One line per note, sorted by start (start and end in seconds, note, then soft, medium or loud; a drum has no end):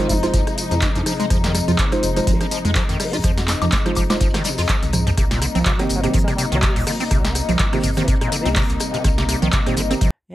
0.00 5.13 C3 medium
0.00 5.14 F3 medium
0.00 0.13 G#3 medium
0.00 5.14 G#3 medium
0.00 0.13 D#4 medium
0.00 5.13 D#4 medium
0.00 0.13 F4 medium
0.00 0.13 C5 loud
0.09 0.27 F1 medium
0.09 0.14 G3 medium
0.09 kick medium
0.09 closed hi-hat medium
0.09 open hi-hat loud
0.09 tambourine medium
0.23 0.31 G#3 medium
0.23 0.31 D#4 medium
0.23 0.26 F4 medium
0.23 0.31 F4 medium
0.23 0.31 C5 loud
0.23 cross-stick soft
0.23 snare medium
0.23 closed hi-hat soft
0.23 tambourine soft
0.34 0.43 F1 medium
0.34 0.41 F3 medium
0.34 kick loud
0.34 closed hi-hat medium
0.34 closed hi-hat loud
0.34 tambourine soft
0.47 cross-stick medium
0.47 closed hi-hat soft
0.47 tambourine soft
0.58 closed hi-hat medium
0.58 open hi-hat loud
0.58 tambourine medium
0.71 0.87 F2 loud
0.71 0.75 F3 medium
0.71 closed hi-hat soft
0.71 tambourine soft
0.81 0.86 G#3 medium
0.81 kick loud
0.81 cross-stick soft
0.81 snare loud
0.81 clap loud
0.81 closed hi-hat medium
0.81 tambourine soft
0.95 1.03 F2 medium
0.95 1.01 F3 medium
0.95 closed hi-hat soft
0.95 tambourine soft
1.06 1.14 F3 medium
1.06 cross-stick medium
1.06 closed hi-hat medium
1.06 open hi-hat loud
1.06 tambourine medium
1.20 1.26 G#3 loud
1.20 closed hi-hat soft
1.20 tambourine soft
1.30 1.61 F2 loud
1.30 1.38 F3 medium
1.30 kick loud
1.30 cross-stick medium
1.30 closed hi-hat loud
1.30 closed hi-hat medium
1.30 tambourine soft
1.44 1.53 D#3 medium
1.44 snare medium
1.44 closed hi-hat soft
1.44 tambourine soft
1.54 1.59 G3 medium
1.54 cross-stick soft
1.54 closed hi-hat medium
1.54 open hi-hat loud
1.54 tambourine medium
1.68 1.75 F2 medium
1.68 1.72 F4 medium
1.68 closed hi-hat soft
1.68 tambourine soft
1.68 low conga medium
1.78 1.86 F3 medium
1.78 kick loud
1.78 snare loud
1.78 clap loud
1.78 closed hi-hat medium
1.78 tambourine soft
1.92 2.06 G#3 medium
1.92 2.06 D#4 medium
1.92 2.06 F4 medium
1.92 2.06 C5 loud
1.92 cross-stick medium
1.92 closed hi-hat soft
1.92 tambourine soft
2.03 2.20 F1 medium
2.03 closed hi-hat medium
2.03 open hi-hat loud
2.03 tambourine medium
2.16 2.20 F3 medium
2.16 2.25 G#3 loud
2.16 2.25 D#4 medium
2.16 2.25 F4 medium
2.16 2.25 C5 loud
2.16 cross-stick soft
2.16 closed hi-hat soft
2.16 tambourine soft
2.27 2.36 F1 medium
2.27 2.32 G#3 medium
2.27 kick loud
2.27 closed hi-hat medium
2.27 closed hi-hat loud
2.27 tambourine soft
2.27 low conga medium
2.41 2.47 F3 medium
2.41 cross-stick medium
2.41 closed hi-hat soft
2.41 tambourine soft
2.51 2.59 F3 medium
2.51 closed hi-hat medium
2.51 open hi-hat loud
2.51 tambourine medium
2.65 2.80 F2 loud
2.65 2.71 G#3 loud
2.65 closed hi-hat soft
2.65 tambourine soft
2.75 2.83 F3 medium
2.75 kick loud
2.75 cross-stick soft
2.75 snare loud
2.75 clap loud
2.75 closed hi-hat medium
2.75 tambourine soft
2.89 2.96 F2 medium
2.89 2.98 D#3 medium
2.89 closed hi-hat soft
2.89 tambourine soft
3.00 3.04 G3 medium
3.00 cross-stick medium
3.00 open hi-hat loud
3.00 open hi-hat medium
3.00 tambourine medium
3.13 3.17 F4 medium
3.13 closed hi-hat soft
3.13 tambourine soft
3.24 3.55 F2 loud
3.24 3.31 F3 medium
3.24 kick loud
3.24 cross-stick medium
3.24 closed hi-hat loud
3.24 closed hi-hat medium
3.24 tambourine soft
3.38 snare medium
3.38 closed hi-hat soft
3.38 tambourine soft
3.48 cross-stick soft
3.48 snare medium
3.48 clap medium
3.48 closed hi-hat medium
3.48 open hi-hat loud
3.48 tambourine medium
3.62 3.69 F2 medium
3.62 3.65 F3 medium
3.62 closed hi-hat soft
3.62 tambourine soft
3.62 low conga medium
3.62 high woodblock medium
3.72 3.77 G#3 medium
3.72 kick loud
3.72 snare loud
3.72 clap loud
3.72 closed hi-hat medium
3.72 closed hi-hat loud
3.72 tambourine soft
3.86 3.92 F3 medium
3.86 4.00 G#3 loud
3.86 4.00 D#4 medium
3.86 4.00 F4 medium
3.86 4.00 C5 loud
3.86 cross-stick medium
3.86 closed hi-hat soft
3.86 tambourine soft
3.95 4.14 F1 medium
3.95 4.04 F3 medium
3.95 kick medium
3.95 closed hi-hat medium
3.95 open hi-hat loud
3.95 tambourine medium
3.95 high woodblock medium
4.10 4.16 G#3 loud
4.10 4.18 G#3 loud
4.10 4.18 D#4 medium
4.10 4.18 F4 medium
4.10 4.18 C5 loud
4.10 cross-stick soft
4.10 snare medium
4.10 closed hi-hat soft
4.10 tambourine soft
4.10 high woodblock medium
4.20 4.30 F1 loud
4.20 4.28 F3 medium
4.20 kick loud
4.20 snare loud
4.20 closed hi-hat medium
4.20 tambourine soft
4.34 4.43 D#3 medium
4.34 cross-stick medium
4.34 snare loud
4.34 snare medium
4.34 closed hi-hat soft
4.34 closed hi-hat medium
4.34 tambourine soft
4.44 4.49 G3 medium
4.44 snare loud
4.44 closed hi-hat medium
4.44 open hi-hat loud
4.44 tambourine medium
4.58 4.66 F2 medium
4.58 4.62 F4 medium
4.58 snare loud
4.58 closed hi-hat medium
4.58 closed hi-hat soft
4.58 tambourine soft
4.69 4.77 F3 medium
4.69 kick loud
4.69 cross-stick soft
4.69 clap loud
4.69 closed hi-hat loud
4.69 tambourine soft
4.83 5.12 C2 medium
4.83 closed hi-hat soft
4.83 high tom medium
4.83 tambourine soft
4.93 cross-stick medium
4.93 closed hi-hat medium
4.93 open hi-hat loud
4.93 mid tom medium
4.93 tambourine medium
4.93 low conga medium
5.07 5.10 F3 medium
5.07 closed hi-hat soft
5.07 mid tom medium
5.07 tambourine soft
5.17 5.48 C2 loud
5.17 10.11 C3 medium
5.17 5.25 C3 medium
5.17 10.11 G3 medium
5.17 10.11 A#3 medium
5.17 10.11 D#4 medium
5.17 kick loud
5.17 cross-stick medium
5.17 closed hi-hat loud
5.17 closed hi-hat medium
5.17 tambourine soft
5.31 5.40 A#2 medium
5.31 snare medium
5.31 closed hi-hat soft
5.31 tambourine soft
5.42 5.46 D3 medium
5.42 cross-stick soft
5.42 closed hi-hat medium
5.42 open hi-hat loud
5.42 tambourine medium
5.55 5.62 C2 medium
5.55 5.59 C4 medium
5.55 closed hi-hat soft
5.55 tambourine soft
5.55 low conga loud
5.65 5.73 C3 medium
5.65 kick loud
5.65 snare loud
5.65 clap loud
5.65 closed hi-hat loud
5.65 closed hi-hat medium
5.65 tambourine soft
5.79 5.93 D#3 loud
5.79 5.93 A#3 medium
5.79 5.93 C4 medium
5.79 5.93 G4 loud
5.79 cross-stick medium
5.79 closed hi-hat soft
5.79 tambourine soft
5.89 6.07 G1 medium
5.89 closed hi-hat medium
5.89 open hi-hat loud
5.89 tambourine medium
6.03 6.07 C3 medium
6.03 6.12 D#3 loud
6.03 6.12 A#3 medium
6.03 6.12 C4 medium
6.03 6.12 G4 loud
6.03 cross-stick soft
6.03 closed hi-hat soft
6.03 tambourine soft
6.14 6.23 G1 medium
6.14 6.19 D#3 medium
6.14 kick loud
6.14 closed hi-hat medium
6.14 tambourine soft
6.14 low conga loud
6.28 6.34 C3 medium
6.28 cross-stick medium
6.28 closed hi-hat soft
6.28 tambourine soft
6.38 6.46 C3 medium
6.38 closed hi-hat medium
6.38 open hi-hat loud
6.38 tambourine medium
6.52 6.67 C2 medium
6.52 6.58 D#3 loud
6.52 closed hi-hat soft
6.52 tambourine soft
6.62 6.70 C3 medium
6.62 kick loud
6.62 cross-stick soft
6.62 snare loud
6.62 clap loud
6.62 closed hi-hat loud
6.62 tambourine soft
6.76 6.83 C2 medium
6.76 6.85 A#2 medium
6.76 closed hi-hat soft
6.76 tambourine soft
6.87 6.91 D3 medium
6.87 cross-stick medium
6.87 open hi-hat loud
6.87 open hi-hat medium
6.87 tambourine medium
7.00 7.04 C4 medium
7.00 closed hi-hat soft
7.00 tambourine soft
7.11 7.42 C2 loud
7.11 7.18 C3 medium
7.11 kick loud
7.11 cross-stick medium
7.11 closed hi-hat medium
7.11 closed hi-hat loud
7.11 tambourine soft
7.25 snare medium
7.25 closed hi-hat soft
7.25 tambourine soft
7.35 cross-stick soft
7.35 closed hi-hat medium
7.35 open hi-hat loud
7.35 tambourine medium
7.49 7.56 C2 medium
7.49 7.52 C3 medium
7.49 closed hi-hat soft
7.49 tambourine soft
7.49 low conga loud
7.59 7.64 D#3 medium
7.59 kick loud
7.59 snare loud
7.59 clap loud
7.59 closed hi-hat loud
7.59 closed hi-hat medium
7.59 tambourine soft
7.73 7.79 C3 medium
7.73 7.87 D#3 medium
7.73 7.87 A#3 medium
7.73 7.87 C4 medium
7.73 7.87 G4 loud
7.73 cross-stick medium
7.73 closed hi-hat soft
7.73 tambourine soft
7.83 8.01 G1 medium
7.83 7.91 C3 medium
7.83 kick medium
7.83 closed hi-hat medium
7.83 open hi-hat loud
7.83 tambourine medium
7.97 8.03 D#3 loud
7.97 8.05 D#3 loud
7.97 8.05 A#3 medium
7.97 8.05 C4 medium
7.97 8.05 G4 loud
7.97 cross-stick soft
7.97 snare soft
7.97 closed hi-hat soft
7.97 tambourine soft
8.08 8.17 G1 medium
8.08 8.15 C3 medium
8.08 kick loud
8.08 closed hi-hat medium
8.08 closed hi-hat loud
8.08 tambourine soft
8.21 8.30 A#2 medium
8.21 cross-stick medium
8.21 closed hi-hat soft
8.21 tambourine soft
8.32 8.36 D3 medium
8.32 closed hi-hat medium
8.32 open hi-hat loud
8.32 tambourine medium
8.45 8.61 C2 loud
8.45 8.49 C4 medium
8.45 closed hi-hat soft
8.45 tambourine soft
8.56 8.64 C3 medium
8.56 kick loud
8.56 cross-stick soft
8.56 snare loud
8.56 clap loud
8.56 closed hi-hat medium
8.56 tambourine soft
8.70 8.77 C2 medium
8.70 closed hi-hat soft
8.70 tambourine soft
8.80 cross-stick medium
8.80 closed hi-hat medium
8.80 open hi-hat loud
8.80 tambourine medium
8.94 8.97 C3 medium
8.94 closed hi-hat soft
8.94 tambourine soft
9.04 9.35 C2 loud
9.04 9.09 D#3 medium
9.04 kick loud
9.04 cross-stick medium
9.04 closed hi-hat medium
9.04 tambourine soft
9.18 9.24 C3 medium
9.18 snare medium
9.18 closed hi-hat soft
9.18 tambourine soft
9.29 9.36 C3 medium
9.29 cross-stick soft
9.29 closed hi-hat medium
9.29 open hi-hat loud
9.29 tambourine medium
9.42 9.49 C2 medium
9.42 9.48 D#3 loud
9.42 closed hi-hat soft
9.42 tambourine soft
9.42 low conga loud
9.52 9.60 C3 medium
9.52 kick loud
9.52 snare loud
9.52 clap loud
9.52 closed hi-hat medium
9.52 tambourine soft
9.66 9.75 A#2 medium
9.66 9.80 D#3 loud
9.66 9.80 A#3 medium
9.66 9.80 C4 medium
9.66 9.80 G4 loud
9.66 cross-stick medium
9.66 closed hi-hat soft
9.66 tambourine soft
9.77 9.94 G1 medium
9.77 9.82 D3 medium
9.77 closed hi-hat medium
9.77 open hi-hat loud
9.77 tambourine medium
9.90 9.99 D#3 loud
9.90 9.99 A#3 medium
9.90 9.94 C4 medium
9.90 9.99 C4 medium
9.90 9.99 G4 loud
9.90 cross-stick soft
9.90 closed hi-hat soft
9.90 tambourine soft
10.01 10.10 G1 medium
10.01 10.09 C3 medium
10.01 kick loud
10.01 closed hi-hat medium
10.01 tambourine soft
10.01 low conga medium